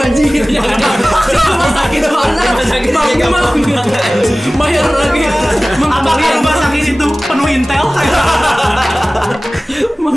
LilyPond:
<<
  \new Staff \with { instrumentName = "Synth pluck" } { \time 4/4 \key ees \minor \tempo 4 = 150 ees''2 f''8 ees''4. | ges''4 r2. | ees''2 f''8 ees''4. | ees''4 r2 r8 f''8 |
ees''2 f''8 ees''4. | f''4 r2. | }
  \new Staff \with { instrumentName = "Nylon-string guitar" } { \time 4/4 \key ees \minor <des' des''>8 <bes bes'>4 <aes aes'>8 <ges ges'>8 <ges ges'>8 <f f'>4 | <des' des''>8 <bes bes'>4 <aes aes'>8 <ges ges'>8 <ges ges'>8 <aes aes'>8 <bes bes'>8 | <ces' ces''>8 <bes bes'>4 <aes aes'>8 <ges ges'>8 <ges ges'>8 <ees' ees''>4 | <ces' ces''>8 <bes bes'>4 <aes aes'>8 <ges ges'>8 <ges ges'>8 <aes aes'>8 <bes bes'>8 |
<des' des''>8 <bes bes'>4 <aes aes'>8 <ges ges'>8 <ges ges'>8 <f f'>4 | <des' des''>8 <bes bes'>4 <aes aes'>8 <ges ges'>8 <ges ges'>8 <aes aes'>8 <bes bes'>8 | }
  \new Staff \with { instrumentName = "String section" } { \time 4/4 \key ees \minor r1 | r1 | <aes ees' ges' aes'>1~ | <aes ees' ges' aes'>1 |
<des des' f' aes'>1~ | <des des' f' aes'>1 | }
  \new Staff \with { instrumentName = "808-style bass" } { \clef bass \time 4/4 \key ees \minor ees,,8 ees,,8 ees,,4 r8 ees,,8. ees,,16 ees,8 | ees,,8 ees,,8 r8 ees,,8 f,,8 ees,,8 ees,16 r8 ees,,16 | aes,,8 aes,,8 aes,4. aes,8 ees16 aes,,16 ees,8 | aes,,8 aes,,4 aes,,4 ees,4 r8 |
des,8 des,8 des,4 r8 des,8. des,16 des8 | des,8 des,8 r8 des,8 ees,8 des,8 des16 r8 des,16 | }
  \new DrumStaff \with { instrumentName = "Drums" } \drummode { \time 4/4 <hh bd>8 <hho bd>8 hh8 hh32 hh32 hh32 hh32 <hc hh>8 <hh bd>8 hh16 bd16 hh16 hh16 | <hh bd>8 <hho bd>8 hh8 <hh bd>8 \tuplet 3/2 { <hc hh>16 hh16 hh16 <hh bd>16 r16 r16 } hh16 ss16 <hc hh>16 bd16 | <hh bd>8 <hho bd>8 hh8 hh32 hh32 hh32 hh32 <hc hh>8 <hh bd>8 hh16 bd16 hh16 hh16 | <hh bd>8 <hh bd>8 \tuplet 3/2 { hh16 r16 r16 <hh bd>16 hh16 hh16 } <hc hh>8 <hh bd>8 hh16 hh16 <hc hh>8 |
<hh bd>8 <hho bd>8 hh8 hh32 hh32 hh32 hh32 <hc hh>8 <hh bd>8 hh16 bd16 hh16 hh16 | <hh bd>8 <hho bd>8 hh8 <hh bd>8 \tuplet 3/2 { <hc hh>16 hh16 hh16 <hh bd>16 r16 r16 } hh16 ss16 <hc hh>16 bd16 | }
>>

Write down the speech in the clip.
anjing. Rumah sakit mana? Rumah sakit mang mang. Bayar lagi. Mang Apakah rumah sakit itu penuh intel? Mang